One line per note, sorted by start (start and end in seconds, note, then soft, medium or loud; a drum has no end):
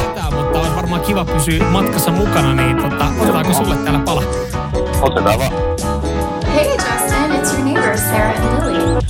0.00 0.18 F#1 medium
0.30 0.82 E2 medium
0.30 0.51 E3 medium
0.30 0.51 B3 medium
0.30 0.51 D4 medium
0.30 0.52 G#4 medium
0.49 0.92 G#3 medium
0.49 0.92 B3 medium
0.49 0.92 D4 medium
0.49 0.93 E4 medium
0.49 0.93 G#4 medium
0.62 0.73 E3 medium
0.62 0.74 B3 medium
0.62 0.74 D4 medium
0.62 0.74 G#4 medium
0.95 1.47 B1 medium
0.95 1.16 E3 medium
0.95 1.16 B3 medium
0.95 1.16 D4 medium
0.95 1.16 G#4 medium
1.27 1.38 E3 medium
1.27 1.39 B3 medium
1.27 1.39 D4 medium
1.27 1.39 G#4 medium
1.60 1.92 A1 medium
1.60 1.81 C#3 medium
1.60 1.81 E3 medium
1.60 1.79 E3 medium
1.60 1.81 A3 medium
1.60 1.81 C#4 medium
1.60 1.81 G#4 medium
1.79 2.22 G#3 medium
1.79 2.22 A3 medium
1.79 1.93 B3 medium
1.79 2.22 C#4 medium
1.79 2.22 E4 medium
1.79 2.23 G#4 medium
1.83 1.93 G#3 medium
1.92 2.24 F#1 medium
1.92 2.03 C#3 medium
1.92 2.04 E3 medium
1.92 2.04 A3 medium
1.92 2.23 A3 medium
1.92 2.26 C#4 medium
1.92 2.04 C#4 medium
1.92 2.04 G#4 medium
2.25 2.57 G#1 medium
2.25 2.46 C#3 medium
2.25 2.46 E3 medium
2.25 2.46 A3 medium
2.25 2.46 C#4 medium
2.25 2.56 C#4 medium
2.25 2.57 E4 loud
2.25 2.46 G#4 medium
2.57 2.89 E1 medium
2.57 2.68 C#3 medium
2.57 2.69 E3 medium
2.57 2.69 A3 medium
2.57 2.69 C#4 medium
2.57 2.76 C#4 medium
2.57 2.79 E4 loud
2.57 2.69 G#4 medium
2.78 2.89 A3 medium
2.78 2.90 C#4 loud
2.90 3.22 F#1 medium
2.90 3.11 C#3 medium
2.90 3.11 F#3 medium
2.90 3.11 A3 medium
2.90 3.09 A3 medium
2.90 3.11 C#4 medium
2.90 3.11 C#4 loud
2.90 3.11 G#4 medium
3.10 3.41 G#3 medium
3.10 3.44 B3 loud
3.22 3.54 A1 medium
3.22 3.34 C#3 medium
3.22 3.34 F#3 medium
3.22 3.71 G#3 medium
3.22 3.71 A3 medium
3.22 3.34 A3 medium
3.22 3.71 C#4 medium
3.22 3.34 C#4 medium
3.22 3.71 F#4 medium
3.22 3.34 G#4 medium
3.22 3.72 G#4 medium
3.44 3.55 F#3 medium
3.44 3.54 A3 medium
3.54 3.86 G#1 medium
3.54 3.75 C#3 medium
3.54 3.75 F#3 medium
3.54 3.75 A3 medium
3.54 4.04 A3 medium
3.54 3.76 C#4 medium
3.54 4.04 C#4 medium
3.54 3.76 G#4 medium
3.87 4.19 A1 medium
3.87 3.98 C#3 medium
3.87 3.99 F#3 medium
3.87 3.99 A3 medium
3.87 3.99 C#4 medium
3.87 3.99 G#4 medium
4.08 4.18 F#3 medium
4.08 4.19 B3 medium
4.08 4.19 D4 medium
4.08 4.19 F#4 medium
4.08 4.19 B4 medium
4.19 4.51 B1 medium
4.19 4.40 B2 medium
4.19 4.41 F#3 medium
4.19 4.41 B3 medium
4.19 4.41 D4 medium
4.19 4.41 F#4 medium
4.53 4.84 C#2 medium
4.53 4.64 B2 medium
4.53 4.64 F#3 medium
4.53 4.64 B3 medium
4.53 4.64 D4 medium
4.53 4.64 F#4 medium
4.73 5.15 F#3 medium
4.73 5.15 B3 medium
4.73 5.15 D4 medium
4.73 5.15 F#4 medium
4.73 5.15 B4 medium
4.85 5.16 D2 medium
4.85 5.06 B2 medium
4.85 5.06 F#3 medium
4.85 5.06 B3 medium
4.85 5.07 D4 medium
4.85 5.07 F#4 medium
5.18 5.49 F#2 medium
5.18 5.29 B2 medium
5.18 5.29 F#3 medium
5.18 5.29 B3 medium
5.18 5.29 D4 medium
5.18 5.29 F#4 medium
5.50 5.81 E2 medium
5.50 5.70 E3 medium
5.50 5.71 B3 medium
5.50 5.71 D4 medium
5.50 5.71 G#4 medium
5.81 6.01 G#2 medium
5.81 5.93 E3 medium
5.81 5.93 B3 medium
5.81 5.93 D4 medium
5.81 5.94 G#4 medium
6.01 6.44 G#3 medium
6.01 6.44 B3 medium
6.01 6.44 D4 medium
6.01 6.45 E4 medium
6.01 6.45 G#4 medium
6.01 muted upright bass stroke soft
6.14 6.46 F#2 medium
6.14 6.35 E3 medium
6.14 6.35 B3 medium
6.14 6.36 D4 medium
6.14 6.36 G#4 medium
6.46 6.79 E2 medium
6.46 6.58 E3 medium
6.46 6.79 G#3 medium
6.46 6.79 B3 medium
6.46 6.58 B3 medium
6.46 6.79 D4 medium
6.46 6.58 D4 medium
6.46 6.79 E4 medium
6.46 6.59 G#4 medium
6.46 6.80 G#4 medium
6.79 7.11 C#2 medium
6.79 7.01 C#3 medium
6.79 7.01 F#3 medium
6.79 7.01 A3 medium
6.79 7.10 C#4 medium
6.79 7.01 C#4 medium
6.79 7.11 F#4 medium
6.79 7.01 G#4 medium
6.99 7.10 G#3 medium
6.99 7.11 A3 medium
6.99 7.11 C#4 medium
6.99 7.11 F#4 medium
6.99 7.11 G#4 medium
7.11 7.44 B1 medium
7.11 7.23 C#3 medium
7.11 7.23 F#3 medium
7.11 7.24 A3 medium
7.11 7.18 C#4 medium
7.11 7.24 C#4 medium
7.11 7.17 G#4 medium
7.11 7.24 G#4 medium
7.30 7.74 G#3 medium
7.30 7.74 A3 medium
7.30 7.62 D4 medium
7.30 7.61 F#4 loud
7.30 7.75 F#4 medium
7.30 7.75 G#4 medium
7.30 7.74 C#5 medium
7.44 7.76 A1 medium
7.44 7.65 C#3 medium
7.44 7.65 F#3 medium
7.44 7.66 A3 medium
7.44 7.66 C#4 medium
7.44 7.66 G#4 medium
7.76 8.09 G1 medium
7.76 7.88 C#3 medium
7.76 7.88 F#3 medium
7.76 7.88 A3 medium
7.76 7.88 C#4 medium
7.76 7.96 F#4 medium
7.76 7.89 G#4 medium
7.76 7.97 A4 loud
7.98 8.28 D4 medium
7.98 8.29 F#4 loud
8.09 8.29 F#1 medium
8.09 8.30 B2 medium
8.09 8.30 F#3 medium
8.09 8.30 B3 medium
8.09 8.30 D4 medium
8.09 8.31 F#4 medium
8.30 8.61 D4 medium
8.30 8.62 F#4 loud
8.30 muted upright bass stroke soft
8.41 8.74 B1 medium
8.41 8.53 B2 medium
8.41 8.53 F#3 medium
8.41 8.53 B3 medium
8.41 8.54 D4 medium
8.41 8.54 F#4 medium
8.62 8.93 C#4 medium
8.62 8.92 E4 medium
8.74 9.00 A1 medium
8.74 8.95 B2 medium
8.74 8.95 F#3 medium
8.74 8.95 B3 medium
8.74 8.96 D4 medium
8.74 8.96 F#4 medium
8.93 9.00 F#3 medium
8.93 9.00 B3 medium
8.93 9.00 D4 medium
8.93 9.00 F#4 medium
8.93 9.00 B4 medium